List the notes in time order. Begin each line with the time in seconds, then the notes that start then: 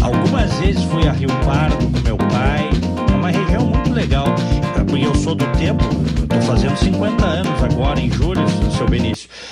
0.12 G#2 D#3 F3 G#3 A#3 C4 D#4 F4, high conga, shekere
0.24 F3, muted clean electric guitar stroke, snare, closed hi-hat, shekere
0.38 D3, kick, closed hi-hat, shekere
0.50 D#3 G#3 C4 F4, muted fingered electric bass stroke, closed hi-hat, low conga, shekere
0.64 F2 D#3, muted clean electric guitar stroke, kick, high conga, shekere
0.75 F3 A#3 D#4, muted clean electric guitar stroke, closed hi-hat, low conga, shekere
0.90 D#3 G#3 C4 F4, closed hi-hat, shekere
1.02 F2 D3, kick, closed hi-hat, shekere
1.16 muted clean electric guitar stroke, shekere
1.28 C3 D#3 G#3 C4 F4, snare, closed hi-hat, high conga, shekere
1.41 D#2 F3 A#3 D#4, muted clean electric guitar stroke, kick, closed hi-hat, shekere
1.54 D3, closed hi-hat, high conga, low conga, shekere
1.68 G#3 C4 F4, kick, snare, shekere
1.79 C2 D#3, muted clean electric guitar stroke, open hi-hat, high conga, low conga, shekere
1.94 muted clean electric guitar stroke, snare, closed hi-hat, shekere
2.05 muted clean electric guitar stroke, kick, closed hi-hat, shekere
2.19 G#2 D#3 F3 G3 G#3 A#3 C4 D#4 F4, high conga, shekere
2.31 muted clean electric guitar stroke, snare, closed hi-hat, shekere
2.45 G#3, kick, closed hi-hat, shekere
2.56 D#3 C4 F4, muted fingered electric bass stroke, closed hi-hat, low conga, shekere
2.71 F2, muted clean electric guitar stroke, kick, snare, high conga, shekere
2.82 F3 A#3 D#4, muted clean electric guitar stroke, open hi-hat, low conga, shekere
2.96 G#3 C4 F4, closed hi-hat, high conga, shekere
3.08 G2 F3 G3 A#3 D4 F4, kick, closed hi-hat, shekere
3.22 F3, muted clean electric guitar stroke, shekere
3.33 D#3 F3 A#3 F4, closed hi-hat, high conga, shekere
3.48 F2 F3 A#3 D4, muted clean electric guitar stroke, kick, closed hi-hat, shekere
3.59 D3, closed hi-hat, high conga, low conga, shekere
3.74 A#3 D4 F4, kick, shekere
3.85 D2 D#3, muted clean electric guitar stroke, open hi-hat, high conga, low conga, shekere
3.99 muted clean electric guitar stroke, snare, closed hi-hat, shekere
4.10 muted clean electric guitar stroke, kick, closed hi-hat, shekere
4.25 A#2 F3 A#3 D4 F4, high conga, shekere
4.37 F3, muted clean electric guitar stroke, snare, closed hi-hat, shekere
4.51 D3, kick, closed hi-hat, shekere
4.62 F3 A#3 D4 F4, muted fingered electric bass stroke, snare, closed hi-hat, low conga, shekere
4.77 G2 D#3, muted clean electric guitar stroke, kick, high conga, shekere
4.88 F3 A#3 D4, muted clean electric guitar stroke, closed hi-hat, low conga, shekere
5.02 D#3 A#3 D4 F4, snare, closed hi-hat, high conga, shekere
5.14 G2 D3, kick, closed hi-hat, shekere
5.28 muted clean electric guitar stroke, shekere
5.39 C3 F3 A#3 D4 F4, closed hi-hat, high conga, shekere
5.54 F2 F3 A#3 D4, muted clean electric guitar stroke, kick, snare, closed hi-hat, shekere
5.65 D3, closed hi-hat, high conga, low conga, shekere
5.79 A#3 D4 F4, kick, snare, shekere
5.90 D2 D#3, muted clean electric guitar stroke, open hi-hat, high conga, low conga, shekere
6.04 muted clean electric guitar stroke, snare, closed hi-hat, shekere
6.16 muted clean electric guitar stroke, kick, closed hi-hat, shekere
6.30 A#2 F3 A#3 D4, snare, high conga, shekere
6.42 G5, muted clean electric guitar stroke, snare, closed hi-hat, shekere
6.56 G3, kick, snare, closed hi-hat, shekere
6.67 F3 A#3 D4 F4 F5, muted fingered electric bass stroke, closed hi-hat, shekere
6.82 G2 F3, muted clean electric guitar stroke, kick, snare, high conga, shekere
6.93 F3 A#3 D4 D5, muted clean electric guitar stroke, open hi-hat, low conga, shekere
7.07 A#3 D4 F4, snare, closed hi-hat, high conga, shekere
7.18 F2 D#3 G#3 C4 F4, kick, closed hi-hat, shekere
7.33 F3, muted clean electric guitar stroke, shekere
7.44 D#3 G#3 C4 F4, closed hi-hat, high conga, shekere
7.58 D#2 F3 A#3 D#4, muted clean electric guitar stroke, kick, closed hi-hat, high conga, shekere
7.70 D3, closed hi-hat, shekere
7.84 G#3 C4 F4, kick, shekere
7.95 C2 D#3, muted clean electric guitar stroke, open hi-hat, high conga, low conga, shekere
8.10 muted clean electric guitar stroke, snare, closed hi-hat, shekere
8.22 muted clean electric guitar stroke, kick, closed hi-hat, shekere
8.35 G#2 D#3 F3 G#3 A#3 D#4 F4, muted clean electric guitar stroke, high conga, shekere
8.47 F3, muted clean electric guitar stroke, snare, closed hi-hat, shekere
8.62 D3, kick, snare, closed hi-hat, shekere
8.73 D#3 G#3 C4 F4, muted fingered electric bass stroke, closed hi-hat, low conga, shekere
8.87 F2 D#3, muted clean electric guitar stroke, kick, high conga, shekere
8.98 F3 A#3 D#4, muted clean electric guitar stroke, closed hi-hat, low conga, shekere